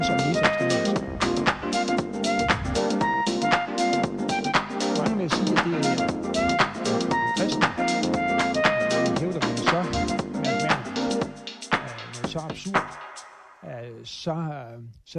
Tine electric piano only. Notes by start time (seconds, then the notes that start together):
0.08 F3 G#3 A#3 C4 G4
0.60 F3 G#3 A#3 C4 F4
0.70 F3 G#3 A#3 C4 G4
1.21 G3 A#3 C4 D4 F4
1.62 G3 A#3 C4 D4 F4
2.13 G3 A#3 C4 D4 A#4
2.65 G3 A#3 C4 D4 G4
2.75 G3 A#3 C4 D4 A#4
3.27 G3 A#3 C4 D4 F4
3.67 G3 A#3 C4 D4 F4
4.19 G3 A#3 C4 D4 A#4
4.70 G3 A#3 C4 D4 G4
4.80 G3 A#3 C4 D4 A#4
5.32 F3 G#3 A#3 C4 D#4
5.72 F3 G#3 A#3 C4 D#4
6.24 F3 G#3 A#3 C4 G4
6.75 F3 G#3 A#3 C4 F4
6.85 F3 G#3 A#3 C4 G4
7.37 F3 G#3 A#3 C4 D#4
7.78 F3 G#3 A#3 C4 D#4
8.29 F3 G#3 A#3 C4 G4
8.80 F3 G#3 A#3 C4 F4
8.91 F3 G#3 A#3 C4 G4
9.42 G3 A#3 C4 D4 F4
9.83 G3 A#3 C4 D4 F4
10.34 G3 A#3 C4 D4 A#4
10.85 G3 A#3 C4 D4 G4
10.96 G3 A#3 C4 D4 A#4